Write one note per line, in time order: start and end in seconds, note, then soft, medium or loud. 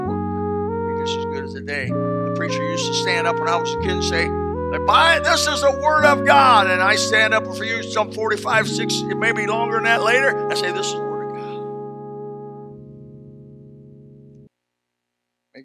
0.05 1.86 F#2 soft
0.05 1.87 F#3 soft
0.05 1.87 A#3 soft
0.05 0.70 G#4 medium
0.09 1.88 D#4 soft
0.09 1.89 G#4 medium
0.69 1.57 A#4 medium
1.83 3.79 A#2 medium
1.83 3.80 F3 soft
1.89 3.81 C4 soft
1.89 3.83 D4 soft
1.89 2.47 D5 medium
1.95 3.85 G#4 medium
2.49 2.84 C5 medium
2.82 3.86 A#4 medium
3.78 5.98 E2 soft
3.78 6.00 E3 soft
3.83 5.99 G#3 soft
3.83 6.02 D4 soft
3.83 4.56 G#4 medium
3.88 6.02 F#4 medium
4.54 4.92 B4 medium
4.90 5.65 D5 medium
5.64 8.18 C#5 medium
5.98 8.64 G#2 medium
5.98 8.58 G#3 soft
5.98 8.65 A#3 soft
5.98 8.66 C#4 soft
6.03 8.66 F#4 medium
7.25 8.12 C5 soft
7.70 8.44 A#4 soft
8.18 8.94 G#4 soft
8.53 12.63 C#3 soft
8.59 12.69 G#3 soft
8.66 12.75 A#3 soft
8.66 12.75 G#4 medium
8.71 12.81 D#4 soft
8.78 12.88 F4 medium
10.15 14.20 G#4 soft
10.22 14.28 C5 soft
10.30 14.36 D#5 soft
10.40 14.45 G#5 soft
10.49 14.47 C6 soft
10.60 14.47 D#6 soft
10.71 14.47 G#6 soft